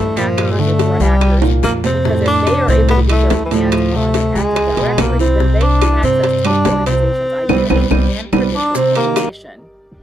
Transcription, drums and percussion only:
0.17 high timbale medium
0.17 short guiro medium
0.38 high bongo medium
0.38 high timbale medium
0.38 long guiro medium
0.38 claves medium
0.79 high bongo medium
0.79 high timbale medium
0.79 low timbale medium
0.79 short guiro medium
1.00 high bongo soft
1.00 short guiro medium
1.21 high bongo medium
1.21 high timbale medium
1.21 long guiro medium
1.21 claves medium
1.42 high bongo soft
1.42 high timbale medium
1.63 high bongo medium
1.63 low bongo medium
1.63 low timbale medium
1.63 short guiro medium
1.63 claves medium
1.84 high bongo soft
1.84 low timbale medium
1.84 short guiro medium
2.05 high bongo medium
2.05 long guiro medium
2.26 high bongo soft
2.26 high timbale medium
2.47 high bongo medium
2.47 high timbale medium
2.47 low timbale soft
2.47 short guiro medium
2.47 claves medium
2.68 high bongo soft
2.68 short guiro medium
2.89 high bongo medium
2.89 high timbale medium
2.89 long guiro medium
3.09 high bongo soft
3.09 high timbale medium
3.09 claves medium
3.30 high bongo medium
3.30 low bongo medium
3.30 high timbale medium
3.30 low timbale medium
3.30 short guiro medium
3.51 high timbale medium
3.51 short guiro medium
3.72 high bongo medium
3.72 high timbale medium
3.72 long guiro medium
3.72 claves medium
4.14 high bongo medium
4.14 high timbale medium
4.14 low timbale medium
4.14 short guiro medium
4.35 high bongo soft
4.35 short guiro medium
4.56 high bongo medium
4.56 high timbale medium
4.56 long guiro medium
4.56 claves medium
4.77 high bongo soft
4.77 high timbale medium
4.98 high bongo medium
4.98 low bongo medium
4.98 high timbale medium
4.98 low timbale medium
4.98 short guiro medium
4.98 claves medium
5.19 high bongo soft
5.19 short guiro medium
5.40 high bongo medium
5.40 long guiro medium
5.61 high bongo soft
5.61 high timbale medium
5.82 high bongo medium
5.82 high timbale medium
5.82 low timbale medium
5.82 short guiro medium
5.82 claves medium
6.03 high bongo soft
6.03 short guiro medium
6.23 high bongo medium
6.23 high timbale medium
6.23 long guiro medium
6.45 high bongo soft
6.45 high timbale medium
6.45 claves medium
6.65 high bongo medium
6.65 low bongo medium
6.65 high timbale medium
6.65 low timbale medium
6.65 short guiro medium
6.86 high timbale medium
6.86 short guiro medium
7.49 low bongo medium
7.49 high timbale medium
7.49 long guiro medium
7.49 claves medium
7.70 low bongo medium
7.70 high timbale medium
7.70 long guiro medium
7.70 claves medium
7.91 low bongo medium
7.91 high timbale medium
7.91 long guiro medium
7.91 claves medium
8.33 low bongo medium
8.33 high timbale loud
8.33 long guiro medium
8.33 claves medium
8.75 high bongo medium
8.75 long guiro medium
8.75 maracas medium
8.95 high bongo soft
8.95 high timbale medium
9.16 high bongo medium
9.16 high timbale medium
9.16 low timbale medium
9.16 short guiro medium
9.16 claves medium
9.16 maracas medium

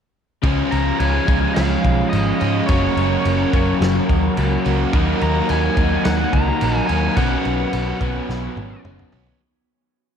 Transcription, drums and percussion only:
0.43 kick loud
0.43 crash medium
0.72 crash medium
1.00 crash medium
1.28 kick loud
1.28 crash medium
1.56 snare loud
1.56 crash medium
1.84 kick medium
1.84 crash medium
2.13 crash medium
2.41 crash medium
2.69 kick loud
2.69 crash medium
2.97 crash medium
3.25 crash medium
3.53 kick loud
3.53 crash medium
3.82 snare loud
3.82 crash medium
4.09 kick medium
4.09 crash soft
4.37 crash medium
4.66 crash soft
4.93 kick loud
4.93 crash medium
5.21 crash medium
5.49 crash medium
5.77 kick medium
5.77 crash medium
6.05 snare loud
6.05 crash medium
6.33 kick medium
6.33 crash medium
6.61 crash medium
6.89 crash medium
7.17 kick loud
7.17 crash medium
7.45 crash medium
7.73 crash medium
8.01 kick medium
8.01 crash medium
8.29 snare medium
8.57 high tom medium
8.85 mid tom medium
8.99 mid tom medium
9.12 floor tom medium
9.27 floor tom medium

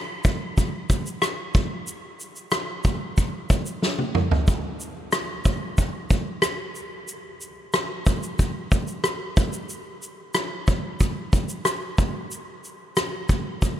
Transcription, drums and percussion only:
0.24 kick medium
0.24 shaker soft
0.58 kick medium
0.58 shaker medium
0.90 kick medium
0.90 shaker medium
1.06 shaker soft
1.22 cross-stick medium
1.22 shaker medium
1.55 kick medium
1.55 shaker soft
1.87 shaker medium
2.20 shaker soft
2.36 shaker soft
2.51 cross-stick loud
2.51 shaker medium
2.84 kick medium
2.84 shaker soft
3.17 kick medium
3.17 shaker medium
3.50 kick medium
3.50 shaker medium
3.66 shaker soft
3.82 snare soft
3.98 high tom soft
4.15 mid tom medium
4.31 floor tom medium
4.48 kick medium
4.48 shaker medium
4.80 shaker soft
5.12 cross-stick loud
5.12 shaker medium
5.45 kick medium
5.45 shaker soft
5.78 kick medium
5.78 shaker medium
6.10 kick medium
6.10 shaker medium
6.42 cross-stick medium
6.42 shaker medium
6.75 shaker soft
7.08 shaker medium
7.41 shaker soft
7.73 cross-stick loud
7.73 shaker medium
8.06 kick medium
8.06 shaker soft
8.23 shaker soft
8.39 kick medium
8.39 shaker medium
8.72 kick medium
8.72 shaker medium
8.88 shaker soft
9.04 cross-stick medium
9.04 shaker medium
9.37 kick medium
9.37 shaker soft
9.53 shaker soft
9.69 shaker medium
10.03 shaker soft
10.34 cross-stick loud
10.34 shaker medium
10.67 kick medium
10.67 shaker medium
11.00 kick medium
11.00 shaker medium
11.33 kick medium
11.33 shaker medium
11.49 shaker medium
11.65 cross-stick medium
11.65 shaker medium
11.98 kick medium
11.98 shaker soft
12.31 shaker medium
12.64 shaker soft
12.97 cross-stick loud
12.97 shaker medium
13.29 kick medium
13.29 shaker soft
13.62 kick medium
13.62 shaker medium

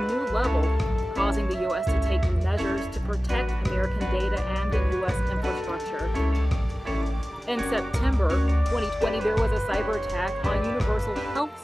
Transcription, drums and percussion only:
0.09 closed hi-hat medium
0.27 closed hi-hat soft
0.44 closed hi-hat medium
0.63 closed hi-hat soft
0.80 kick loud
0.80 cross-stick loud
0.80 closed hi-hat medium
0.98 closed hi-hat medium
1.15 closed hi-hat medium
1.34 closed hi-hat soft
1.51 closed hi-hat medium
1.70 closed hi-hat medium
1.87 kick medium
1.87 closed hi-hat medium
2.06 closed hi-hat soft
2.23 kick loud
2.23 cross-stick loud
2.23 closed hi-hat medium
2.41 closed hi-hat medium
2.58 open hi-hat medium
2.78 closed hi-hat medium
2.94 closed hi-hat medium
3.13 closed hi-hat medium
3.29 closed hi-hat medium
3.49 closed hi-hat soft
3.65 kick loud
3.65 cross-stick loud
3.65 closed hi-hat medium
3.84 closed hi-hat medium
4.01 closed hi-hat medium
4.20 closed hi-hat soft
4.37 closed hi-hat medium
4.56 closed hi-hat soft
4.73 kick medium
4.73 closed hi-hat medium
4.92 closed hi-hat soft
5.08 kick loud
5.08 cross-stick loud
5.08 closed hi-hat medium
5.27 closed hi-hat soft
5.44 open hi-hat medium
5.64 closed hi-hat soft
5.80 closed hi-hat medium
5.99 closed hi-hat soft
6.15 closed hi-hat medium
6.35 closed hi-hat soft
6.51 kick loud
6.51 cross-stick loud
6.51 closed hi-hat medium
6.70 closed hi-hat medium
6.87 open hi-hat soft
7.06 closed hi-hat soft
7.23 closed hi-hat medium
7.42 closed hi-hat soft
7.59 closed hi-hat medium
7.78 closed hi-hat soft
7.94 kick loud
7.94 cross-stick loud
7.94 closed hi-hat medium
8.13 cross-stick medium
8.13 closed hi-hat medium
8.30 open hi-hat medium
8.49 closed hi-hat soft
8.66 closed hi-hat medium
8.66 crash loud
8.85 closed hi-hat medium
9.02 closed hi-hat medium
9.21 closed hi-hat soft
9.37 kick loud
9.37 cross-stick loud
9.37 closed hi-hat medium
9.56 closed hi-hat medium
9.74 closed hi-hat medium
9.93 closed hi-hat medium
10.10 closed hi-hat medium
10.28 closed hi-hat medium
10.44 kick medium
10.44 closed hi-hat medium
10.64 closed hi-hat medium
10.80 kick loud
10.80 cross-stick loud
10.80 closed hi-hat medium
10.99 closed hi-hat medium
11.16 open hi-hat medium
11.35 closed hi-hat medium

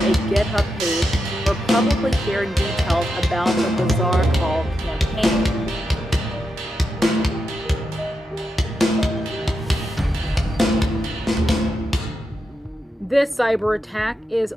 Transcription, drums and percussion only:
0.14 kick loud
0.36 kick loud
0.36 china medium
0.58 kick loud
0.80 china medium
0.80 crash loud
1.02 kick loud
1.13 kick medium
1.25 china medium
1.46 kick medium
1.68 snare loud
1.68 china medium
1.91 kick medium
2.13 kick loud
2.13 china medium
2.57 kick loud
2.57 china medium
2.79 kick loud
2.90 kick medium
3.01 china medium
3.23 kick medium
3.46 snare medium
3.57 snare medium
3.78 high tom medium
3.90 kick loud
3.90 mid tom loud
4.13 floor tom loud
4.23 floor tom loud
4.34 kick loud
4.34 china medium
4.79 china medium
5.01 kick loud
5.23 snare loud
5.23 china medium
5.45 kick medium
5.68 china medium
5.90 kick medium
6.12 kick loud
6.12 china medium
6.57 china medium
6.80 kick medium
7.02 snare loud
7.02 china medium
7.25 kick medium
7.48 china medium
7.69 kick medium
7.92 china soft
8.37 china soft
8.58 kick medium
8.80 snare loud
8.80 china soft
9.03 kick medium
9.26 china medium
9.48 kick medium
9.70 kick loud
9.70 china medium
10.14 china medium
10.37 kick medium
10.59 snare loud
10.59 china medium
10.82 kick medium
11.04 china medium
11.27 snare medium
11.37 floor tom medium
11.49 kick medium
11.49 snare medium
11.93 kick medium
11.93 crash medium

